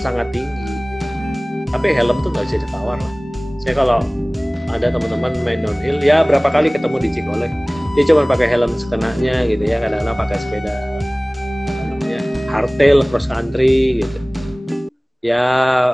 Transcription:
0.00 1.31 C2 medium
0.00 4.34 G3 medium
0.00 4.34 G4 medium
0.00 0.30 F#5 loud
0.00 open hi-hat medium
0.34 1.64 G5 loud
0.34 kick loud
0.34 open hi-hat medium
0.67 open hi-hat medium
1.00 snare loud
1.00 open hi-hat medium
1.15 3.79 D#3 medium
1.15 3.81 A3 medium
1.21 3.82 C4 medium
1.21 3.84 G4 medium
1.34 open hi-hat medium
1.67 2.16 C2 loud
1.67 2.36 B5 loud
1.67 kick loud
1.67 open hi-hat medium
2.01 open hi-hat medium
2.19 2.65 C2 loud
2.19 kick medium
2.34 3.68 A5 medium
2.34 snare loud
2.34 open hi-hat medium
2.52 kick loud
2.68 2.97 C2 medium
2.68 open hi-hat medium
3.00 kick loud
3.00 open hi-hat medium
3.34 3.64 G1 medium
3.34 open hi-hat medium
3.67 3.98 G1 medium
3.67 snare loud
3.67 open hi-hat medium
3.86 closed hi-hat soft
3.97 4.31 G1 medium
3.97 6.47 E3 medium
3.97 6.50 B3 medium
3.97 kick medium
3.97 open hi-hat medium
4.03 6.53 D4 medium
4.03 6.56 G4 medium
4.34 4.82 E2 loud
4.34 14.89 G3 medium
4.34 14.89 G4 medium
4.34 5.71 E5 loud
4.34 kick loud
4.34 open hi-hat medium
4.54 snare soft
4.68 kick medium
4.68 open hi-hat medium
4.86 5.32 E2 loud
4.86 kick medium
5.01 snare loud
5.01 open hi-hat medium
5.34 6.65 E2 medium
5.34 open hi-hat medium
5.67 7.02 F#5 loud
5.67 kick loud
5.67 open hi-hat medium
6.01 open hi-hat medium
6.34 snare loud
6.34 open hi-hat medium
6.49 9.13 E3 medium
6.49 9.14 B3 medium
6.55 9.16 D4 medium
6.55 9.17 G4 medium
6.67 open hi-hat medium
7.01 7.49 E2 loud
7.01 7.68 G5 loud
7.01 kick loud
7.01 open hi-hat medium
7.34 open hi-hat medium
7.52 7.98 E2 loud
7.52 kick loud
7.66 9.00 B5 loud
7.66 snare loud
7.66 open hi-hat medium
7.85 kick loud
8.01 8.31 E2 medium
8.01 open hi-hat medium
8.34 kick loud
8.34 open hi-hat medium
8.67 9.65 B1 loud
8.67 open hi-hat medium
9.01 snare loud
9.01 open hi-hat medium
9.17 9.65 E3 medium
9.17 9.66 B3 medium
9.17 9.66 D4 medium
9.17 closed hi-hat soft
9.21 9.67 G4 loud
9.33 kick medium
9.33 open hi-hat medium
9.67 10.15 C2 loud
9.67 11.03 F#5 loud
9.67 kick loud
9.67 open hi-hat medium
9.86 snare soft
10.00 kick medium
10.00 open hi-hat medium
10.18 10.65 C2 loud
10.18 kick medium
10.34 snare loud
10.34 open hi-hat medium
10.67 11.98 C2 medium
10.67 open hi-hat medium
11.00 11.35 G5 loud
11.00 kick loud
11.00 open hi-hat medium
11.34 11.98 G5 loud
11.34 open hi-hat medium
11.67 snare loud
11.67 open hi-hat medium
11.82 14.46 D#3 medium
11.82 14.48 A3 medium
11.88 14.49 C4 medium
11.88 14.51 G4 medium
12.01 13.32 D#5 loud
12.01 snare loud
12.01 open hi-hat medium
12.19 snare loud
12.19 open hi-hat medium
12.34 12.82 C2 loud
12.34 snare loud
12.34 open hi-hat medium
12.68 open hi-hat medium
12.86 13.32 C2 loud
12.86 kick medium
13.01 snare loud
13.01 open hi-hat medium
13.19 kick loud
13.35 13.64 C2 medium
13.35 open hi-hat medium
13.68 14.36 A1 loud
13.68 kick loud
13.68 open hi-hat medium
14.01 snare loud
14.01 open hi-hat medium
14.35 14.51 G1 medium
14.35 snare loud
14.35 open hi-hat medium
14.68 14.89 E3 medium
14.68 14.89 B3 medium
14.68 14.89 D4 medium
14.68 open hi-hat medium
14.72 14.89 G4 medium

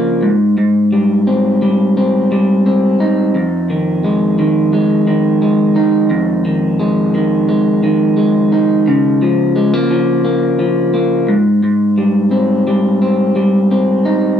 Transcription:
0.00 0.31 C#3 medium
0.00 0.31 F3 medium
0.00 0.30 A#3 medium
0.23 0.56 G#2 medium
0.58 3.34 G#2 medium
0.93 1.61 G3 medium
1.27 1.97 C4 medium
1.62 2.30 G3 medium
1.97 2.65 C4 medium
2.32 3.42 G3 medium
2.66 4.04 C4 medium
3.00 5.76 D#4 medium
3.35 6.09 F2 medium
3.70 4.38 D#3 medium
4.04 4.73 G#3 medium
4.39 5.07 D#3 medium
4.73 5.42 G#3 medium
5.07 6.44 D#3 medium
5.42 6.79 G#3 medium
5.76 8.52 D#4 medium
6.10 8.87 F2 medium
6.45 7.14 D#3 medium
6.79 7.48 G#3 medium
7.15 7.83 D#3 medium
7.48 8.17 G#3 medium
7.83 9.22 D#3 medium
8.17 9.55 G#3 medium
8.52 9.25 D#4 medium
8.88 11.36 C#3 medium
9.22 9.89 F3 medium
9.56 9.73 G#3 medium
9.73 10.23 A#3 soft
9.91 10.58 F3 medium
10.25 10.93 A#3 medium
10.59 11.36 F3 medium
10.94 11.36 A#3 medium
11.29 11.62 G#2 medium
11.63 14.39 G#2 medium
11.98 12.66 G3 medium
12.31 13.01 C4 medium
12.67 13.35 G3 medium
13.02 13.71 C4 medium
13.36 14.39 G3 medium
13.71 14.39 C4 medium
14.05 14.39 D#4 medium

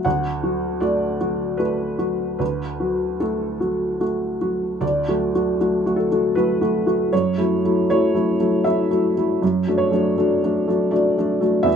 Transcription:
0.05 2.36 D2 soft
0.05 0.81 F#5 medium
0.43 0.77 F#3 soft
0.43 0.78 F#4 soft
0.80 1.16 A3 soft
0.80 1.16 F#4 soft
0.80 1.59 D5 medium
1.20 1.56 F#3 soft
1.20 1.56 F#4 soft
1.57 1.95 A3 soft
1.57 1.95 F#4 soft
1.57 2.37 B4 medium
1.98 2.35 F#3 soft
1.98 2.36 F#4 soft
2.39 4.77 D2 soft
2.39 3.20 B4 soft
2.80 3.17 F#3 soft
2.80 3.16 F#4 soft
3.20 3.57 A3 soft
3.20 3.57 F#4 soft
3.20 4.01 A4 soft
3.60 3.98 F#3 soft
3.60 3.97 F#4 soft
4.00 4.37 A3 soft
4.00 4.38 F#4 soft
4.41 4.77 F#3 soft
4.41 4.77 F#4 soft
4.81 5.06 D2 soft
4.81 5.97 D5 medium
5.08 5.31 F#3 soft
5.08 5.31 A3 soft
5.08 5.31 F#4 soft
5.34 5.57 F#3 soft
5.34 5.57 A3 soft
5.34 5.57 F#4 soft
5.59 5.82 F#3 soft
5.59 5.83 A3 soft
5.59 5.83 F#4 soft
5.86 6.08 F#3 soft
5.86 6.09 A3 soft
5.86 6.08 F#4 soft
5.96 6.35 A4 medium
6.11 6.33 F#3 soft
6.11 6.34 A3 soft
6.11 6.34 F#4 soft
6.35 6.59 F#3 soft
6.35 6.59 A3 soft
6.35 6.59 F#4 soft
6.35 7.12 B4 medium
6.61 6.84 F#3 soft
6.61 6.84 A3 soft
6.61 6.84 F#4 soft
6.86 7.09 F#3 soft
6.86 7.09 A3 soft
6.86 7.10 F#4 soft
7.13 7.37 F#2 soft
7.13 7.88 C#5 medium
7.38 7.60 F#3 soft
7.38 7.60 A3 soft
7.38 7.60 E4 soft
7.64 7.86 F#3 soft
7.64 7.86 A3 soft
7.64 7.87 E4 soft
7.90 8.12 F#3 soft
7.90 8.12 A3 soft
7.90 8.12 E4 soft
7.90 8.65 C#5 medium
8.15 8.37 F#3 soft
8.15 8.37 A3 soft
8.15 8.37 E4 soft
8.40 8.62 F#3 soft
8.40 8.62 A3 soft
8.40 8.63 E4 soft
8.64 8.88 F#3 soft
8.64 8.88 A3 soft
8.64 8.89 E4 soft
8.64 9.42 E5 medium
8.91 9.14 F#3 soft
8.91 9.14 A3 soft
8.91 9.14 E4 soft
9.17 9.39 F#3 soft
9.17 9.40 A3 soft
9.17 9.40 E4 soft
9.42 9.66 F#2 soft
9.67 9.90 F#3 soft
9.67 9.90 A3 soft
9.67 9.90 D4 soft
9.78 10.92 C#5 medium
9.91 10.14 F#3 soft
9.91 10.14 A3 soft
9.91 10.15 D4 soft
10.18 10.40 F#3 soft
10.18 10.40 A3 soft
10.18 10.41 D4 soft
10.43 10.66 F#3 soft
10.43 10.66 A3 soft
10.43 10.66 D4 soft
10.68 10.90 F#3 soft
10.68 10.90 A3 soft
10.68 10.91 D4 soft
10.91 11.14 F#3 soft
10.91 11.14 A3 soft
10.91 11.15 D4 soft
10.91 11.66 D5 medium
11.18 11.39 F#3 soft
11.18 11.39 A3 soft
11.18 11.40 D4 soft
11.40 11.64 F#3 soft
11.40 11.64 A3 soft
11.40 11.64 D4 soft
11.63 11.75 E2 medium
11.63 11.75 E5 medium

